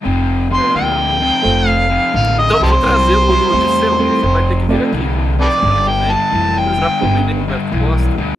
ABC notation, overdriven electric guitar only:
X:1
M:4/4
L:1/8
Q:"Swing" 1/4=86
K:Flyd
V:1 name="Overdriven electric guitar" clef=bass
[F,,C,] [F,,C,] [F,,D,] [F,,C,] [F,,C,] [F,,C,] [F,,D,] [F,,C,] | [C,G,] [C,G,] [C,A,] [C,G,] [F,,C,] [F,,C,] [F,,D,] [F,,C,] | [G,,D,] [G,,D,] [G,,E,] [G,,D,] [G,,D,] [G,,D,] [G,,E,] [G,,D,] |]